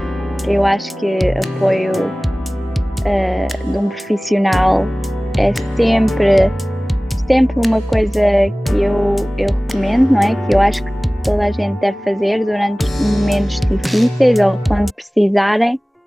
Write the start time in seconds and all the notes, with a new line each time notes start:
Already playing: C2 E3 B3 C4 D4 G4 B4 E5 B5
0.39 closed hi-hat
0.90 closed hi-hat
1.21 C3, kick
1.41 E3 B3 C4 D4 G4, finger snap, closed hi-hat
1.93 E3 B3 C4 D4 E4, closed hi-hat
2.24 C2, kick
2.46 closed hi-hat
2.76 C2, kick
2.97 kick, closed hi-hat
3.50 finger snap, closed hi-hat
4.00 closed hi-hat
4.51 B1 D3 A3 B3 C#4 F#4 A4 B4 F#5, kick, closed hi-hat
5.04 closed hi-hat
5.34 B2, kick
5.55 B1 D3 A3 B3 C#4 F#4, finger snap, closed hi-hat
6.07 D3 A3 B3 C#4, closed hi-hat
6.11 A4
6.38 F#2, kick
6.60 E5, closed hi-hat
6.90 B1, kick
7.11 kick, closed hi-hat
7.63 finger snap, closed hi-hat
7.93 B1, kick
8.14 closed hi-hat
8.45 B2
8.65 G1 G3 A3 B3 D4 F#4 F#5 A5, kick, closed hi-hat
9.18 closed hi-hat
9.48 G1, kick
9.69 G3 A3 B3 D4 F#4, finger snap, closed hi-hat
10.01 G2
10.21 G3 A3 B3 D4 F4, closed hi-hat
10.31 F#4
10.52 G1, kick
10.74 closed hi-hat
11.04 D2, kick
11.24 kick, closed hi-hat
11.56 G2
12.79 B1 D3 A3 B3 C#4 F#4 A4 B4 F#5 B5, kick, closed hi-hat, crash
13.32 F#5, closed hi-hat
13.62 B1, kick
13.84 B2, snare, closed hi-hat
14.36 closed hi-hat
14.66 D2, kick
14.88 closed hi-hat